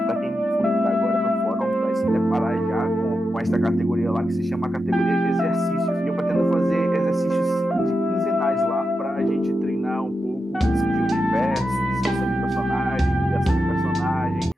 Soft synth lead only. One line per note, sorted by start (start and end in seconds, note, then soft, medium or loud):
0.00 0.17 E5 medium
0.15 0.62 D5 medium
0.64 1.54 E5 loud
1.61 2.09 C5 medium
2.08 3.96 A4 medium
4.92 5.41 G5 loud
5.39 5.89 E5 medium
5.88 6.37 D5 medium
6.35 7.29 C5 medium
7.30 7.72 C5 medium
7.71 7.79 F5 medium
7.78 9.67 E5 medium
10.54 10.65 F#5 medium
10.63 11.14 G5 medium
11.12 11.52 A5 medium
11.51 11.61 A#5 medium
11.60 12.06 B5 medium
12.07 13.50 G5 medium
13.49 14.52 A5 medium